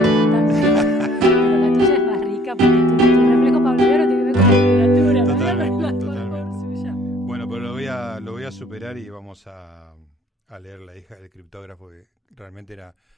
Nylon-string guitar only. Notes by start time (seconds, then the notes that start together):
Already playing: D3 E3 A3 D4 F#4 D5
0.62 A3 D4 F#4 D5
1.21 E3 B3 E4 F#4 G4
1.79 E4 F#4 G4
2.59 E3 B3 E4 F#4 G4
2.99 E3 B3 E4 F#4 G4
3.78 E4 F#4 G4
4.34 G2
4.39 G3 B3
4.45 D4 G4
4.52 B4